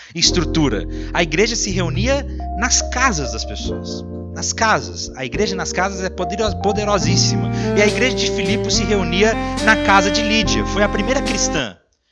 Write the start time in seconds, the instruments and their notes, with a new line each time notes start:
0.21 tine electric piano A#3 D#4
0.26 upright bass F1, tine electric piano F4 G4
0.32 tine electric piano C5
1.69 upright bass E1
1.95 upright bass C2
2.40 tine electric piano F5
2.81 tine electric piano D#5
3.24 tine electric piano D5
3.60 tine electric piano A#3 D4
3.64 upright bass F2, tine electric piano F4
3.68 tine electric piano A4 C5
5.07 muted upright bass stroke
5.34 upright bass D2, tine electric piano D4 G4 A#4
5.79 tine electric piano D5
6.20 tine electric piano F5
6.46 upright bass F2
6.61 tine electric piano G5
6.75 upright bass C2
6.98 tine electric piano G3 C4, tenor saxophone A3
7.03 upright bass A#1, tenor saxophone A#3, tine electric piano D4 F4, brush sweep
7.09 tine electric piano G4
7.63 tenor saxophone A3
7.88 tenor saxophone G3, snare, hi-hat pedal
8.44 upright bass A1, snare
8.73 upright bass F1, tenor saxophone A#3, brush sweep
9.33 tenor saxophone C4
9.57 tenor saxophone D4, snare, hi-hat pedal
10.42 upright bass F1, tine electric piano G#3 C4 D#4 F4 G4, tenor saxophone C4, brush sweep
11.26 snare, hi-hat pedal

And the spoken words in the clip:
estrutura. A igreja se reunia nas casas das pessoas. Nas casas. A igreja nas casas é poderosíssima. E a igreja de Filipe se reunia na casa de Lídia. Foi a primeira cristã.